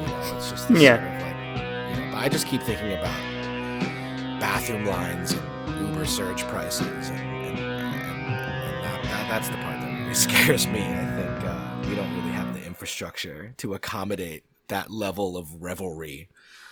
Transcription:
Already playing: F#3 D#4 B4
0.06 B1 B2 B3, kick, closed hi-hat
0.45 closed hi-hat
0.81 C2 C3 C4, snare, closed hi-hat
1.19 closed hi-hat
1.56 B1 B2 B3, kick, closed hi-hat
1.93 C2 C3 C4, kick, closed hi-hat
2.31 snare, closed hi-hat
2.68 D#2 D#3 D#4, kick, closed hi-hat
3.05 B1 B2 B3, kick, crash
3.43 closed hi-hat
3.81 C2 C3 C4, snare, closed hi-hat
4.17 closed hi-hat
4.55 B1 B2 B3, kick, closed hi-hat
4.92 C2 C3 C4, kick, closed hi-hat
5.29 snare, closed hi-hat
5.67 D#2 D#3 D#4, kick, closed hi-hat
6.04 B1 B2 B3, kick, closed hi-hat
6.41 closed hi-hat
6.79 C2 C3 C4, snare, closed hi-hat
7.17 closed hi-hat
7.53 B1 B2 B3, snare
7.90 C2 C3 C4, high tom
8.27 C2 C3 C4, mid tom
8.48 mid tom
8.66 floor tom
8.85 floor tom
8.99 B1 B2 F#3 D#4 B4
9.03 B3, kick, crash
9.41 high tom
9.51 high tom
9.60 high tom
9.70 high tom
9.79 high tom
9.89 high tom
9.98 mid tom
10.07 mid tom
10.17 mid tom
10.27 mid tom
10.35 mid tom
10.44 mid tom
10.53 mid tom
10.62 mid tom
10.71 mid tom
10.80 mid tom
10.90 mid tom
10.99 mid tom
11.09 floor tom
11.19 floor tom
11.28 floor tom
11.37 floor tom
11.46 floor tom
11.83 kick, crash

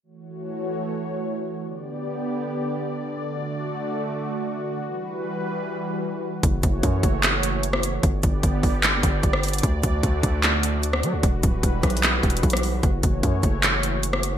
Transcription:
0.03 E3 A3 F#4 C#5
1.63 D3 B3 G4 D5
3.23 A3 F#4
4.83 E3 G3 B4
6.43 F#1 E3 A3 F#4 C#5, kick, closed hi-hat
6.63 F#1, kick, closed hi-hat
6.83 F#2, kick, closed hi-hat
7.03 F#1, kick, closed hi-hat
7.23 clap, closed hi-hat
7.43 closed hi-hat
7.63 closed hi-hat
7.73 cross-stick
7.83 closed hi-hat
8.03 G1 D3 B3 G4 D5, kick, closed hi-hat
8.23 G1, kick, closed hi-hat
8.43 G1, kick, closed hi-hat
8.63 G1, kick, open hi-hat
8.83 clap, closed hi-hat
8.93 F#1
9.03 G1, kick, closed hi-hat
9.23 G1, kick, closed hi-hat
9.33 cross-stick
9.43 closed hi-hat, open hi-hat
9.48 closed hi-hat
9.53 closed hi-hat
9.58 closed hi-hat
9.63 D2 D3 A3 F#4, kick, closed hi-hat
9.83 D2, kick, closed hi-hat
10.03 D2, kick, closed hi-hat
10.23 D2, kick, closed hi-hat
10.43 clap, closed hi-hat
10.63 closed hi-hat
10.83 closed hi-hat
10.93 cross-stick
11.03 F#3, closed hi-hat
11.13 D2
11.23 E1 E3 G3 B4, kick, closed hi-hat
11.43 D1, kick, closed hi-hat
11.63 E1, kick, closed hi-hat
11.83 B1, kick, cross-stick, closed hi-hat
11.90 closed hi-hat
11.97 closed hi-hat
12.03 clap, closed hi-hat
12.23 E1, kick, closed hi-hat
12.30 closed hi-hat
12.37 closed hi-hat
12.43 B1, kick, closed hi-hat
12.50 cross-stick, closed hi-hat
12.57 closed hi-hat
12.63 open hi-hat
12.83 F#1 E3 A3 C#5, kick, closed hi-hat
13.03 F#1, kick, closed hi-hat
13.23 F#2, kick, closed hi-hat
13.43 F#1, kick, closed hi-hat
13.63 clap, closed hi-hat
13.83 closed hi-hat
14.03 closed hi-hat
14.13 cross-stick
14.23 closed hi-hat

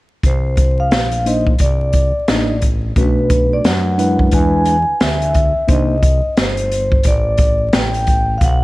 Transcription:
0.23 C2 C5, kick, closed hi-hat
0.57 kick, closed hi-hat
0.80 F5
0.91 A#1, snare, closed hi-hat
1.11 closed hi-hat
1.26 A#3 D4 D#4 C5 D#5, closed hi-hat
1.47 kick
1.59 C2 D5, kick, closed hi-hat
1.93 kick, closed hi-hat
2.15 A1
2.28 A1 A#3 D4 D#4 D#5, snare, closed hi-hat
2.62 kick, closed hi-hat
2.96 B1 A3 C#4 F#4 B4, kick, closed hi-hat
3.03 D4
3.30 kick, closed hi-hat
3.53 D5
3.64 F#2 F#5, snare, closed hi-hat
3.98 G#3 D4 E4 B4, closed hi-hat
4.19 kick
4.31 E2 G#3 D4 E4 B4 G#5, kick, closed hi-hat
4.65 closed hi-hat
4.88 D2
5.00 D2 E5, snare, closed hi-hat
5.22 closed hi-hat
5.34 kick, closed hi-hat
5.56 D2
5.67 C2 A#3 D4 D#4 C5, kick, closed hi-hat
5.72 D#5
6.03 kick, closed hi-hat
6.24 G1
6.37 G1 C5, snare, closed hi-hat
6.57 closed hi-hat
6.72 closed hi-hat
6.92 kick
7.04 A1 D5, kick, closed hi-hat
7.38 kick, closed hi-hat
7.73 A1 G5, snare, closed hi-hat
7.94 closed hi-hat
8.07 kick, closed hi-hat
8.38 B1 F5, kick, closed hi-hat
8.44 F#5

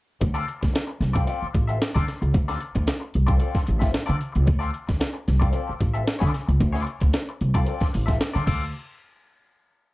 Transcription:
0.21 D2, muted clean electric guitar stroke, kick, closed hi-hat
0.34 C4 F4 A4 D5, closed hi-hat
0.47 muted clean electric guitar stroke, closed hi-hat
0.61 D2, muted clean electric guitar stroke, kick, snare, closed hi-hat
0.73 muted clean electric guitar stroke, snare, closed hi-hat
0.87 muted clean electric guitar stroke
1.00 C2, snare, closed hi-hat
1.13 C4 F4 A4 D5, kick, closed hi-hat
1.26 C4 F4 A4 D5, closed hi-hat
1.42 muted upright bass stroke
1.53 A1, muted clean electric guitar stroke, kick, closed hi-hat
1.68 C4 F4 A4 E5, closed hi-hat
1.81 muted clean electric guitar stroke, snare, closed hi-hat
1.95 D3 C4 F4 A4 D5, kick, snare
2.07 muted clean electric guitar stroke, snare, closed hi-hat
2.21 C#2, muted clean electric guitar stroke, closed hi-hat
2.34 D2, muted clean electric guitar stroke, kick, closed hi-hat
2.48 C4 F4 A4 D5, snare, closed hi-hat
2.61 muted clean electric guitar stroke, closed hi-hat
2.75 D2, muted clean electric guitar stroke, kick, closed hi-hat
2.87 muted clean electric guitar stroke, snare, closed hi-hat
3.00 muted clean electric guitar stroke
3.14 C2, closed hi-hat
3.27 C4 F4 A4 D5, kick, closed hi-hat
3.39 C4 F4 A4 D5, closed hi-hat
3.55 muted upright bass stroke, kick, snare
3.65 A1, muted clean electric guitar stroke, closed hi-hat
3.79 C4 F4 A4 E5, kick, snare, closed hi-hat
3.94 muted clean electric guitar stroke, snare, closed hi-hat
4.06 D3 C4 F4 A4 D5
4.18 muted clean electric guitar stroke, closed hi-hat
4.32 C#2, muted clean electric guitar stroke, closed hi-hat
4.46 D2, muted clean electric guitar stroke, kick, closed hi-hat
4.59 C4 F4 A4 D5, closed hi-hat
4.73 muted clean electric guitar stroke, closed hi-hat
4.87 D2, muted clean electric guitar stroke, kick, snare, closed hi-hat
5.00 muted clean electric guitar stroke, snare, closed hi-hat
5.14 muted clean electric guitar stroke
5.28 C2, snare, closed hi-hat
5.40 C4 F4 A4 D5, kick, closed hi-hat
5.52 C4 F4 A4 D5, closed hi-hat
5.69 muted upright bass stroke
5.79 A1, muted clean electric guitar stroke, kick, closed hi-hat
5.94 C4 F4 A4 E5, closed hi-hat
6.06 muted clean electric guitar stroke, snare, closed hi-hat
6.19 D3 C4 F4 A4 D5, kick, snare
6.33 muted clean electric guitar stroke, snare, closed hi-hat
6.46 C#2, muted clean electric guitar stroke, closed hi-hat
6.60 D2, muted clean electric guitar stroke, kick, closed hi-hat
6.72 C4 F4 A4 D5, snare, closed hi-hat
6.87 muted clean electric guitar stroke, closed hi-hat
7.00 D2, muted clean electric guitar stroke, kick, closed hi-hat
7.13 muted clean electric guitar stroke, snare, closed hi-hat
7.29 muted clean electric guitar stroke, closed hi-hat
7.41 C2, closed hi-hat
7.54 C4 F4 A4 D5, kick, closed hi-hat
7.66 C4 F4 A4 D5, closed hi-hat
7.80 muted upright bass stroke, kick, snare, closed hi-hat
7.93 A1, muted clean electric guitar stroke, open hi-hat
8.06 C4 F4 A4 E5, kick, snare, closed hi-hat
8.20 muted clean electric guitar stroke, snare, closed hi-hat
8.34 D3 C4 F4 A4 D5, snare, closed hi-hat
8.45 D2 C4 F4 A4 D5, kick, crash

